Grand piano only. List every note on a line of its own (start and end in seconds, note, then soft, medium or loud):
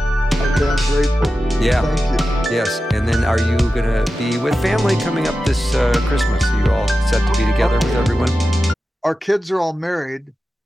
0.00 1.20 D3 medium
0.00 1.20 F#3 medium
0.00 1.21 A3 medium
0.00 1.21 C4 medium
0.00 1.22 F#4 medium
1.22 4.48 E3 medium
1.22 4.48 G3 medium
1.22 4.49 B3 medium
1.22 4.49 D4 medium
1.27 4.50 F#4 medium
4.51 7.76 D3 medium
4.51 7.77 A3 medium
4.51 7.77 B3 medium
4.51 7.78 C4 medium
4.56 7.78 G4 medium
7.80 8.74 D3 soft
7.80 8.74 A3 soft
7.80 8.73 B3 soft
7.80 8.74 C4 soft
7.80 8.74 G4 medium